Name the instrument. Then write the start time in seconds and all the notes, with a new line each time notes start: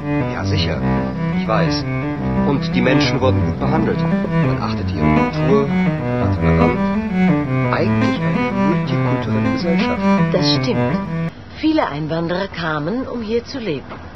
cello
0.04 D3
0.20 B2
0.40 G2
0.58 E2
0.78 C2
0.96 G3
1.15 E3
1.32 F#3
1.49 E3
1.66 D3
1.84 C3
2.02 D3
2.20 C2
2.36 G3
2.54 E3
2.72 F#3
2.87 D3
3.05 B2
3.21 G2
3.41 E2
3.57 C2
3.76 A3
3.93 E3
4.11 G3
4.28 E3
4.44 C3
4.61 A2
4.79 F#2
4.97 D#2
5.16 B3
5.33 D#3
5.51 A3
5.67 F#3
5.86 D#3
6.02 B2
6.21 G2
6.39 E2
6.61 B3
6.76 G3
6.95 A3
7.11 F#3
7.30 D3
7.47 C3
7.64 B2
7.82 A2
8.01 C4
8.19 E3
8.36 B3
8.53 G3
8.72 E3
8.90 C3
9.07 B2
9.26 A2
9.45 C4
9.63 F#3
9.81 B3
9.99 G3
10.18 E3
10.38 D3
10.55 C3
10.72 B2
10.92 G3
11.09 E3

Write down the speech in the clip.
Ja, sicher. Ich weiß. Und die Menschen wurden gut behandelt. Man achtete ihre Kultur, man war tolerant. Eigentlich eine multikulturelle Gesellschaft. Das stimmt. Viele Einwanderer kamen, um hier zu leben.